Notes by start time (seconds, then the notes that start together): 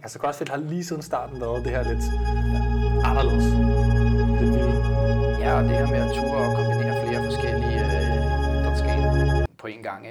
0.85 A#1 A#2 G#4 G#5
1.21 A#3
1.68 G#4
2.55 C#5
6.65 C#2 C#3
6.90 C#4
7.02 D#5
7.38 F4